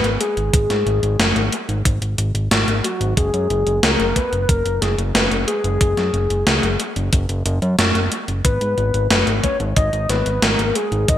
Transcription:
Already playing: B4
0.04 G#1, closed hi-hat
0.20 G#4, closed hi-hat
0.37 G#1, closed hi-hat
0.54 G#1, kick, closed hi-hat
0.70 G#2, snare, closed hi-hat
0.86 G#1, closed hi-hat
1.03 G#1, closed hi-hat
1.19 F#1, snare, closed hi-hat
1.36 G#1, closed hi-hat
1.52 closed hi-hat
1.69 G#1, closed hi-hat
1.85 G#1, kick, closed hi-hat
2.02 G#1, closed hi-hat
2.18 G#1, closed hi-hat
2.35 G#1, closed hi-hat
2.51 G#1, snare, closed hi-hat
2.68 G#1, closed hi-hat
2.84 F#4, closed hi-hat
3.01 G#1, closed hi-hat
3.17 F#1 G#4, kick, closed hi-hat
3.34 F#2, closed hi-hat
3.50 F#1, closed hi-hat
3.67 F#1, closed hi-hat
3.83 C#2 A#4, snare, closed hi-hat
4.00 F#1, closed hi-hat
4.16 B4, kick, closed hi-hat
4.33 F#1, closed hi-hat
4.42 B4
4.49 F#1 A#4, kick, closed hi-hat
4.66 F#1, closed hi-hat
4.81 F#1 G#4, snare, closed hi-hat
4.98 F#1, closed hi-hat
5.14 F#1 B4, snare, closed hi-hat
5.31 F#1, closed hi-hat
5.47 G#4, closed hi-hat
5.64 F#1, closed hi-hat
5.81 F#1, kick, closed hi-hat
5.97 F#2, snare, closed hi-hat
6.14 F#1, closed hi-hat
6.30 F#1, closed hi-hat
6.47 C#2, snare, closed hi-hat
6.63 F#1, closed hi-hat
6.80 closed hi-hat
6.96 F#1, closed hi-hat
7.13 F#1, kick, closed hi-hat
7.29 F#1, closed hi-hat
7.46 F#1, closed hi-hat
7.62 F#2, closed hi-hat
7.79 F#1, snare, closed hi-hat
7.95 F#1, closed hi-hat
8.12 closed hi-hat
8.28 F#1, closed hi-hat
8.45 G#1 B4, kick, closed hi-hat
8.61 G#2, closed hi-hat
8.78 G#1, closed hi-hat
8.94 G#1, closed hi-hat
9.11 F#1 B4, snare, closed hi-hat
9.27 G#1, closed hi-hat
9.43 C#5, kick, closed hi-hat
9.60 G#1, closed hi-hat
9.76 G#1 D#5, kick, closed hi-hat
9.93 G#1, closed hi-hat
10.09 G#1 B4, snare, closed hi-hat
10.26 G#1, closed hi-hat
10.42 G#1 A#4, snare, closed hi-hat
10.59 G#1, closed hi-hat
10.75 G#4, closed hi-hat
10.92 G#1, closed hi-hat
11.08 G#1 D#5, kick, closed hi-hat

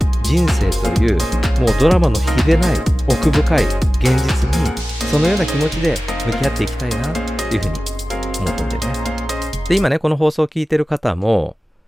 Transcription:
Already playing: D#4 C#5 G#5 C6
0.01 F4, kick, closed hi-hat, shaker
0.13 A#4, closed hi-hat
0.24 C#2, open hi-hat, shaker
0.37 open hi-hat, shaker
0.48 F#3 C4 G#4 A#4 F5, kick, clap, closed hi-hat, shaker
0.61 F#1, closed hi-hat
0.72 open hi-hat, shaker
0.84 A#2 C#4 G#4 C5 F5, closed hi-hat, shaker
0.96 A#1 D#4 C#5, kick, closed hi-hat, shaker
1.08 closed hi-hat
1.20 A#2 C#4 G#4 C5 D#5, open hi-hat, shaker
1.32 A#1, closed hi-hat, shaker
1.43 A#2 C#4 G#4 C5 F5, kick, clap, closed hi-hat, shaker
1.56 closed hi-hat
1.67 F1 C#4 G#4 C5 D#5, open hi-hat, shaker
1.80 closed hi-hat, shaker
1.91 A#4, kick, closed hi-hat, shaker
2.04 closed hi-hat
2.15 C2, open hi-hat, shaker
2.23 F3 C4 F4 A#4 D#5 F5, closed hi-hat
2.28 shaker
2.39 kick, clap, closed hi-hat, shaker
2.51 A#1 A#2 C4 F4 A#4 F5, closed hi-hat
2.63 A#2 C#4 G#4 C5 D#5, open hi-hat, shaker
2.75 closed hi-hat, shaker
2.81 C#5
2.86 A#1, kick, closed hi-hat, shaker
2.99 G#5, closed hi-hat
3.10 A#2 C#4 G#4 C5 D#5, open hi-hat, shaker
3.23 A#1, closed hi-hat, shaker
3.34 A#2 C#4 G#4 C5 F5, kick, clap, closed hi-hat, shaker
3.46 closed hi-hat
3.58 F#1 F#3 C#4 G#4 C5 D#5, open hi-hat, shaker
3.70 closed hi-hat, shaker
3.82 kick, closed hi-hat, shaker
3.94 closed hi-hat
3.98 A#4
4.05 C#2 F#3 C4 G#4 A#4 F#5, clap, open hi-hat, shaker
4.18 open hi-hat, shaker
4.29 kick, clap, closed hi-hat, shaker
4.42 C#2, closed hi-hat
4.53 A#2 C4 G#4 A#4 G#5, open hi-hat, shaker
4.65 A#2 C4 G#4 A#4 F#5, closed hi-hat, shaker
4.77 A#1 D#4 C6, closed hi-hat, downlifter, shaker
4.89 closed hi-hat
5.01 A#2 C#4 G#4 C5 C#5 D#5, closed hi-hat, shaker
5.13 closed hi-hat, shaker
5.24 A#2 C#4 G#4 C5 F5, closed hi-hat, shaker
5.37 closed hi-hat
5.48 C#4 G#4 C5 D#5, closed hi-hat, shaker
5.61 closed hi-hat, shaker
5.72 F1, closed hi-hat, shaker
5.82 A#4 F5, closed hi-hat
5.96 closed hi-hat, shaker
6.08 F3 C4 F4 A#4 D#5, closed hi-hat, shaker
6.20 closed hi-hat, shaker
6.32 A#2 C4 F4 A#4 F5, closed hi-hat
6.43 A#1 A#2 C#4 G#4 C5 D#5, closed hi-hat, shaker
6.54 G#4, closed hi-hat, shaker
6.67 D#5, closed hi-hat, shaker
6.80 closed hi-hat
6.91 A#2 C#4 G#4 C5 D#5, closed hi-hat, shaker
7.04 closed hi-hat, shaker
7.15 A#2 C#4 G#4 C5 F5, closed hi-hat, shaker
7.28 closed hi-hat
7.39 F#3 C#4 G#4 C5 D#5, closed hi-hat, shaker
7.51 closed hi-hat, shaker
7.62 F#1 C4, closed hi-hat, shaker
7.75 closed hi-hat
7.86 closed hi-hat, shaker
7.99 closed hi-hat, shaker
8.05 F5 A#5
8.10 F#3 C4 G#4 A#4 F5, closed hi-hat, shaker
8.23 closed hi-hat
8.34 closed hi-hat, shaker
8.46 A#2 C#4 G#4 C5 F5, closed hi-hat, shaker
8.58 A#1 C#4, closed hi-hat, shaker
8.70 closed hi-hat
8.82 A#2 C#4 G#4 C5 D#5, closed hi-hat, shaker
8.94 D#5 C6, closed hi-hat, shaker
9.05 A#2 C#4 G#4 C5 F5, closed hi-hat, shaker
9.18 closed hi-hat
9.29 C#4 G#4 C5 D#5, closed hi-hat, shaker
9.42 closed hi-hat, shaker
9.53 F1 D#4, closed hi-hat, shaker
9.66 closed hi-hat
9.72 A#4
9.77 closed hi-hat, shaker

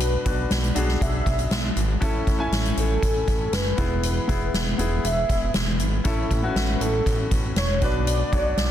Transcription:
Already playing: B1 B2 D4 F#4 B4
0.00 B4, closed hi-hat
0.25 B1 D4 F#4 B4, kick, closed hi-hat
0.51 B1, snare, closed hi-hat
0.64 closed hi-hat
0.75 B1 D4 F#4 G#4, closed hi-hat
0.88 snare
1.01 B1 E5, kick, closed hi-hat
1.26 B1, kick, closed hi-hat
1.39 closed hi-hat
1.51 B1, snare, closed hi-hat
1.76 G#1, closed hi-hat
2.01 A1 A2 C#4 E4 A4, kick, closed hi-hat
2.27 A1, kick, closed hi-hat
2.38 C#4 E4 G#5
2.52 A1, snare, closed hi-hat
2.65 closed hi-hat
2.77 A1 A4, closed hi-hat
3.03 A1, kick, closed hi-hat
3.28 A1, kick, closed hi-hat
3.52 F#1 B4, snare, closed hi-hat
3.77 E1 E3 B3 E4 G#4, kick, closed hi-hat
4.03 B4, closed hi-hat
4.27 E1 B3 E4 G#4, kick, closed hi-hat
4.54 E1, snare, closed hi-hat
4.78 E1 B3 E4 G#4, closed hi-hat
5.04 E1 E5, closed hi-hat
5.29 E1, kick, closed hi-hat
5.54 E1, snare, closed hi-hat
5.79 G#1, closed hi-hat
6.04 A1 A2 C#4 E4 A4, kick, closed hi-hat
6.31 A1, kick, closed hi-hat
6.42 B3 E4 F#4
6.48 C#4
6.55 A1, snare, closed hi-hat
6.75 B4
6.80 A1 A4, closed hi-hat
7.06 A1, kick, closed hi-hat
7.31 A1, kick, closed hi-hat
7.56 E1 C#5, snare, closed hi-hat
7.81 B1 B2 D4 F#4 B4 D5, kick, closed hi-hat
8.07 closed hi-hat
8.32 B1 D4 F#4 C#5, kick, closed hi-hat
8.39 D5
8.57 B1, snare, closed hi-hat

